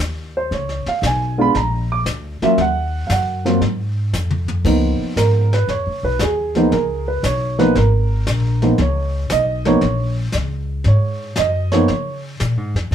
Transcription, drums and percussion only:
0.00 snare medium
0.00 hi-hat pedal medium
0.52 brush sweep soft
0.52 snare soft
0.69 snare soft
0.86 snare soft
1.03 snare medium
1.03 hi-hat pedal soft
1.55 brush sweep soft
1.55 snare soft
2.06 snare medium
2.06 hi-hat pedal soft
2.42 snare soft
2.58 brush sweep soft
2.58 snare soft
3.10 snare medium
3.10 hi-hat pedal soft
3.46 snare soft
3.61 brush sweep soft
3.61 snare soft
4.13 snare soft
4.13 hi-hat pedal medium
4.31 mid tom soft
4.48 floor tom medium
4.65 brush sweep soft
4.65 kick medium
4.65 snare soft
4.65 crash medium
5.17 snare medium
5.17 hi-hat pedal soft
5.53 snare soft
5.69 brush sweep soft
5.69 snare soft
6.19 snare medium
6.19 hi-hat pedal medium
6.55 snare soft
6.72 brush sweep soft
6.72 snare soft
7.23 snare medium
7.23 hi-hat pedal medium
7.59 snare soft
7.75 brush sweep soft
7.75 snare soft
8.27 snare medium
8.27 hi-hat pedal soft
8.62 snare soft
8.78 brush sweep soft
8.78 snare soft
9.30 snare medium
9.30 hi-hat pedal medium
9.65 snare soft
9.81 brush sweep soft
9.81 snare soft
10.32 snare medium
10.32 hi-hat pedal medium
10.84 brush sweep soft
10.84 snare soft
11.36 snare medium
11.36 hi-hat pedal medium
11.72 snare soft
11.88 brush sweep soft
11.88 snare soft
12.40 snare medium
12.40 hi-hat pedal soft
12.76 snare soft

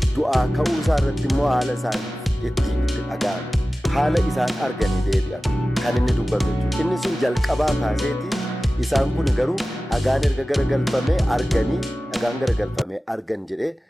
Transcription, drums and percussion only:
0.02 kick medium
0.02 closed hi-hat medium
0.33 kick medium
0.33 closed hi-hat medium
0.66 snare loud
0.66 closed hi-hat loud
0.86 kick medium
0.98 kick loud
0.98 closed hi-hat medium
1.17 closed hi-hat soft
1.30 kick loud
1.30 closed hi-hat loud
1.61 closed hi-hat medium
1.92 snare loud
1.92 closed hi-hat medium
2.26 kick medium
2.26 closed hi-hat medium
2.57 kick medium
2.57 closed hi-hat loud
2.88 closed hi-hat medium
3.21 snare loud
3.21 closed hi-hat medium
3.53 kick loud
3.53 closed hi-hat medium
3.73 closed hi-hat soft
3.85 kick loud
3.85 closed hi-hat loud
4.17 kick medium
4.17 closed hi-hat medium
4.48 snare loud
4.48 closed hi-hat medium
4.82 open hi-hat soft
5.13 kick medium
5.13 closed hi-hat medium
5.44 kick medium
5.44 closed hi-hat medium
5.76 snare loud
5.76 closed hi-hat medium
5.97 kick medium
6.08 kick loud
6.08 closed hi-hat medium
6.28 closed hi-hat soft
6.40 kick loud
6.40 closed hi-hat loud
6.72 closed hi-hat medium
7.03 snare loud
7.03 closed hi-hat medium
7.37 kick medium
7.37 open hi-hat soft
7.68 closed hi-hat medium
7.99 closed hi-hat medium
8.32 snare loud
8.32 closed hi-hat medium
8.64 kick loud
8.64 closed hi-hat medium
8.83 closed hi-hat soft
8.96 kick loud
8.96 closed hi-hat loud
9.27 kick medium
9.27 closed hi-hat medium
9.58 snare loud
9.58 closed hi-hat medium
9.92 open hi-hat soft
10.23 kick medium
10.23 closed hi-hat medium
10.54 kick medium
10.54 closed hi-hat medium
10.87 snare loud
10.87 closed hi-hat medium
11.07 kick medium
11.19 kick loud
11.19 closed hi-hat medium
11.39 closed hi-hat soft
11.51 kick loud
11.51 closed hi-hat loud
11.83 closed hi-hat medium
12.14 snare loud
12.14 closed hi-hat medium
12.47 kick medium
12.47 closed hi-hat medium
12.79 closed hi-hat medium

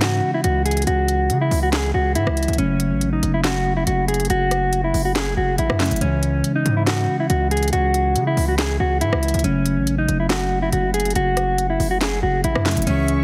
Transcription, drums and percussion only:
0.01 snare loud
0.01 clap medium
0.01 closed hi-hat medium
0.44 closed hi-hat medium
0.66 closed hi-hat medium
0.71 closed hi-hat medium
0.77 closed hi-hat medium
0.82 closed hi-hat medium
0.87 closed hi-hat medium
1.08 closed hi-hat medium
1.30 closed hi-hat medium
1.51 open hi-hat medium
1.73 snare loud
1.73 clap medium
1.73 closed hi-hat medium
2.15 closed hi-hat medium
2.27 cross-stick loud
2.37 closed hi-hat medium
2.43 closed hi-hat medium
2.48 closed hi-hat medium
2.53 closed hi-hat medium
2.58 closed hi-hat medium
2.80 closed hi-hat medium
3.01 closed hi-hat medium
3.23 closed hi-hat medium
3.44 snare loud
3.44 clap medium
3.44 closed hi-hat medium
3.87 closed hi-hat medium
4.08 closed hi-hat medium
4.14 closed hi-hat medium
4.20 closed hi-hat medium
4.25 closed hi-hat medium
4.30 closed hi-hat medium
4.51 cross-stick medium
4.51 closed hi-hat medium
4.73 closed hi-hat medium
4.94 open hi-hat medium
5.15 snare loud
5.15 clap medium
5.15 closed hi-hat medium
5.58 closed hi-hat medium
5.70 cross-stick loud
5.80 snare medium
5.80 clap medium
5.80 closed hi-hat medium
5.80 open hi-hat medium
5.86 closed hi-hat medium
5.91 closed hi-hat medium
5.96 closed hi-hat medium
6.01 closed hi-hat medium
6.23 closed hi-hat medium
6.44 closed hi-hat medium
6.66 closed hi-hat medium
6.87 snare loud
6.87 clap medium
6.87 closed hi-hat medium
7.30 closed hi-hat medium
7.51 closed hi-hat medium
7.57 closed hi-hat medium
7.63 closed hi-hat medium
7.68 closed hi-hat medium
7.73 closed hi-hat medium
7.94 closed hi-hat medium
8.16 closed hi-hat medium
8.37 open hi-hat medium
8.58 snare loud
8.58 clap medium
8.58 closed hi-hat medium
9.01 closed hi-hat medium
9.13 cross-stick loud
9.23 closed hi-hat medium
9.28 closed hi-hat medium
9.34 closed hi-hat medium
9.39 closed hi-hat medium
9.44 closed hi-hat medium
9.66 closed hi-hat medium
9.87 closed hi-hat medium
10.09 closed hi-hat medium
10.30 snare loud
10.30 clap medium
10.30 closed hi-hat medium
10.73 closed hi-hat medium
10.94 closed hi-hat medium
11.00 closed hi-hat medium
11.05 closed hi-hat medium
11.10 closed hi-hat medium
11.15 closed hi-hat medium
11.37 cross-stick medium
11.37 closed hi-hat medium
11.58 closed hi-hat medium
11.80 open hi-hat medium
12.01 snare loud
12.01 clap medium
12.01 closed hi-hat medium
12.44 closed hi-hat medium
12.55 cross-stick loud
12.65 snare loud
12.65 clap medium
12.65 closed hi-hat medium
12.65 open hi-hat medium
12.71 closed hi-hat medium
12.77 closed hi-hat medium
12.82 closed hi-hat medium
12.87 closed hi-hat medium
13.08 closed hi-hat medium

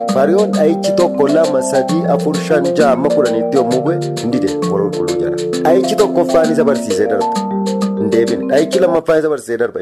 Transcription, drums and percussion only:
0.09 maracas medium
0.38 maracas medium
0.54 maracas medium
0.84 maracas medium
0.99 maracas medium
1.29 maracas medium
1.44 maracas medium
1.74 maracas medium
1.89 maracas medium
2.19 maracas medium
2.34 maracas medium
2.65 maracas medium
2.80 maracas medium
3.10 maracas medium
3.26 maracas medium
3.56 maracas medium
3.71 maracas medium
4.02 maracas medium
4.17 maracas medium
4.48 maracas soft
4.63 maracas medium
4.93 maracas medium
5.08 maracas medium
5.38 maracas medium
5.54 maracas medium
5.84 maracas medium
5.99 maracas medium
6.29 maracas medium
6.44 maracas medium
6.75 maracas medium
6.90 maracas medium
7.21 maracas medium
7.35 maracas medium
7.67 maracas medium
7.81 maracas medium
8.12 maracas medium
8.27 maracas medium
8.57 maracas medium
8.72 maracas medium

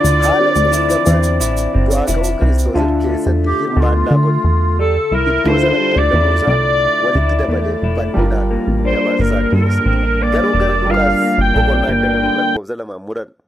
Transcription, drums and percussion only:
0.05 shaker medium
0.23 shaker medium
0.56 shaker soft
0.73 shaker medium
0.90 shaker soft
1.06 shaker medium
1.23 shaker soft
1.41 shaker medium
1.57 shaker soft
1.91 shaker soft
2.08 shaker medium
2.24 shaker soft
2.58 shaker soft

